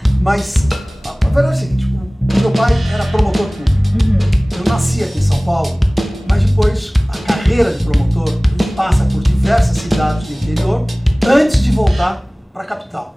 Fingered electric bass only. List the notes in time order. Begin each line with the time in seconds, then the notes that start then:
0.06 C2
0.56 D2
1.05 muted fingered electric bass stroke
1.23 D2
1.37 C3
1.71 C2
2.03 muted fingered electric bass stroke
2.21 C2
2.37 C3
2.69 F1
3.67 G1
4.01 G1
4.34 F1
4.67 E1
5.17 G1
5.32 F1
6.30 G1
7.29 muted fingered electric bass stroke
7.46 F1
7.80 A1
7.94 A#1
8.92 C2
9.26 C2
9.59 A#1
9.91 A1
10.41 A1
10.57 A#1
11.55 C2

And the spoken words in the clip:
Mas a verdade é o seguinte: o meu pai era promotor público. Uhum. Eu nasci aqui em São Paulo, mas depois a carreira de promotor ele passa por diversas cidades do interior antes de voltar para a capital.